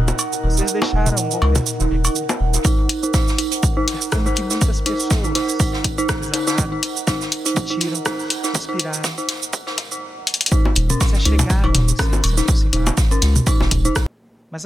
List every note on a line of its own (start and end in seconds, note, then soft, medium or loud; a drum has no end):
0.00 0.12 D#1 medium
0.00 10.02 D#4 medium
0.00 10.02 A#4 medium
0.00 10.02 F#5 medium
0.08 low bongo medium
0.08 shaker soft
0.19 tambourine medium
0.19 cowbell medium
0.19 shaker medium
0.33 shaker soft
0.43 0.61 D#1 medium
0.43 tambourine medium
0.57 snare soft
0.57 shaker soft
0.68 tambourine medium
0.68 shaker medium
0.82 cowbell medium
0.82 low bongo medium
0.93 1.11 D#1 loud
0.93 tambourine medium
1.06 mid tom medium
1.06 shaker soft
1.16 tambourine medium
1.16 shaker medium
1.31 shaker soft
1.42 1.60 C#2 medium
1.42 snare medium
1.42 cowbell medium
1.56 mid tom medium
1.56 low bongo medium
1.56 shaker soft
1.66 tambourine medium
1.66 shaker medium
1.80 1.88 D#1 loud
1.80 snare medium
1.80 shaker soft
1.91 2.09 D#1 medium
1.91 tambourine medium
2.05 cowbell medium
2.05 shaker soft
2.16 tambourine medium
2.16 shaker medium
2.29 low bongo medium
2.29 shaker soft
2.40 2.58 D#1 medium
2.40 tambourine medium
2.54 snare medium
2.54 shaker soft
2.65 2.71 D#4 loud
2.65 kick loud
2.65 tambourine medium
2.65 shaker medium
2.89 closed hi-hat medium
2.89 tambourine medium
3.03 3.10 D#4 medium
3.03 shaker soft
3.14 3.18 D#4 loud
3.14 kick loud
3.14 snare loud
3.14 tambourine medium
3.14 shaker medium
3.28 snare medium
3.28 shaker soft
3.38 3.45 D#4 medium
3.38 closed hi-hat medium
3.38 tambourine medium
3.52 closed hi-hat soft
3.52 shaker soft
3.63 kick loud
3.63 tambourine medium
3.63 shaker medium
3.77 3.82 D#4 loud
3.88 snare soft
3.88 closed hi-hat medium
3.88 tambourine medium
4.01 shaker soft
4.12 4.22 D#4 medium
4.12 kick loud
4.12 cross-stick loud
4.12 snare loud
4.12 tambourine medium
4.12 shaker medium
4.26 4.29 D#4 loud
4.26 shaker soft
4.36 closed hi-hat medium
4.36 tambourine medium
4.50 4.55 D#4 medium
4.50 snare soft
4.50 shaker soft
4.61 kick loud
4.61 tambourine medium
4.61 shaker medium
4.86 4.92 D#4 loud
4.86 closed hi-hat loud
4.86 tambourine medium
5.00 shaker soft
5.11 kick loud
5.11 snare loud
5.11 tambourine medium
5.11 shaker medium
5.24 5.32 D#4 medium
5.24 shaker soft
5.35 5.39 D#4 loud
5.35 snare medium
5.35 closed hi-hat medium
5.35 tambourine medium
5.49 shaker soft
5.60 5.66 D#4 medium
5.60 kick loud
5.60 tambourine medium
5.60 shaker soft
5.73 snare medium
5.84 kick medium
5.84 closed hi-hat medium
5.84 tambourine medium
5.98 6.03 D#4 loud
5.98 shaker soft
6.09 kick loud
6.09 cross-stick loud
6.09 snare loud
6.09 tambourine medium
6.09 shaker medium
6.23 shaker soft
6.34 6.43 D#4 medium
6.34 closed hi-hat medium
6.34 tambourine medium
6.47 6.50 D#4 loud
6.47 snare medium
6.47 shaker soft
6.58 kick loud
6.58 tambourine medium
6.58 shaker soft
6.72 6.77 D#4 medium
6.83 closed hi-hat loud
6.83 tambourine medium
6.97 shaker soft
7.07 7.14 D#4 medium
7.07 kick loud
7.07 snare loud
7.07 tambourine medium
7.07 shaker soft
7.21 snare medium
7.21 shaker soft
7.32 closed hi-hat medium
7.32 tambourine medium
7.46 7.53 D#4 medium
7.46 closed hi-hat soft
7.46 shaker soft
7.56 kick loud
7.56 tambourine medium
7.56 shaker soft
7.70 7.75 D#4 medium
7.81 snare soft
7.81 closed hi-hat medium
7.81 tambourine medium
7.95 shaker soft
8.06 8.12 D#4 medium
8.06 kick loud
8.06 cross-stick loud
8.06 snare loud
8.06 tambourine medium
8.06 shaker medium
8.19 shaker soft
8.30 closed hi-hat medium
8.30 tambourine medium
8.44 8.51 D#4 medium
8.44 snare soft
8.44 shaker soft
8.54 kick loud
8.54 tambourine medium
8.54 shaker soft
8.69 8.73 D#4 medium
8.79 closed hi-hat medium
8.79 tambourine medium
8.93 shaker soft
9.04 kick loud
9.04 snare loud
9.04 tambourine medium
9.04 shaker soft
9.18 9.23 D#4 medium
9.18 shaker soft
9.28 snare medium
9.28 closed hi-hat medium
9.28 tambourine medium
9.42 shaker soft
9.53 kick loud
9.53 tambourine medium
9.53 shaker soft
9.67 9.72 D#4 medium
9.67 snare medium
9.78 kick medium
9.78 snare loud
9.78 closed hi-hat loud
9.78 tambourine medium
9.92 9.96 D#4 medium
9.92 shaker soft
10.27 closed hi-hat medium
10.34 closed hi-hat medium
10.41 closed hi-hat medium
10.46 closed hi-hat medium
10.52 10.58 D#4 medium
10.52 kick loud
10.52 tambourine medium
10.52 shaker medium
10.65 low bongo medium
10.75 10.94 D#1 loud
10.75 closed hi-hat medium
10.75 tambourine medium
10.90 10.95 C#4 medium
10.90 mid tom medium
10.90 shaker soft
11.00 kick loud
11.00 snare loud
11.00 tambourine medium
11.00 cowbell medium
11.00 shaker medium
11.15 snare soft
11.15 shaker soft
11.25 11.43 C#2 loud
11.25 11.35 D#4 medium
11.25 closed hi-hat medium
11.25 tambourine medium
11.39 closed hi-hat soft
11.39 mid tom medium
11.39 low bongo medium
11.39 shaker soft
11.50 kick loud
11.50 tambourine medium
11.50 shaker medium
11.64 11.71 D#1 loud
11.64 11.69 D#4 medium
11.64 cowbell medium
11.74 11.92 D#1 medium
11.74 snare soft
11.74 closed hi-hat medium
11.74 mid tom loud
11.74 tambourine medium
11.88 shaker soft
11.99 12.05 C#4 medium
11.99 kick loud
11.99 cross-stick loud
11.99 snare loud
11.99 tambourine loud
11.99 shaker medium
12.13 low bongo medium
12.13 shaker soft
12.23 12.42 D#1 medium
12.23 closed hi-hat medium
12.23 tambourine medium
12.23 cowbell medium
12.37 12.45 D#4 medium
12.37 snare soft
12.37 shaker soft
12.48 kick loud
12.48 tambourine medium
12.48 shaker medium
12.73 12.91 D#1 loud
12.73 12.79 D#4 medium
12.73 closed hi-hat loud
12.73 tambourine medium
12.87 cowbell medium
12.87 low bongo medium
12.87 shaker soft
12.97 kick loud
12.97 snare loud
12.97 tambourine medium
12.97 shaker medium
13.11 13.16 C#4 medium
13.11 shaker soft
13.22 13.40 C#2 loud
13.22 snare medium
13.22 closed hi-hat loud
13.22 tambourine medium
13.36 mid tom loud
13.36 shaker soft
13.47 13.56 D#4 medium
13.47 kick loud
13.47 tambourine medium
13.47 cowbell medium
13.47 shaker medium
13.60 13.68 D#1 loud
13.60 snare medium
13.60 low bongo medium
13.71 13.89 D#1 medium
13.71 kick medium
13.71 closed hi-hat medium
13.71 tambourine medium
13.85 13.90 D#4 medium
13.85 shaker soft
13.96 kick loud
13.96 cross-stick loud
13.96 snare loud
13.96 tambourine medium
13.96 shaker medium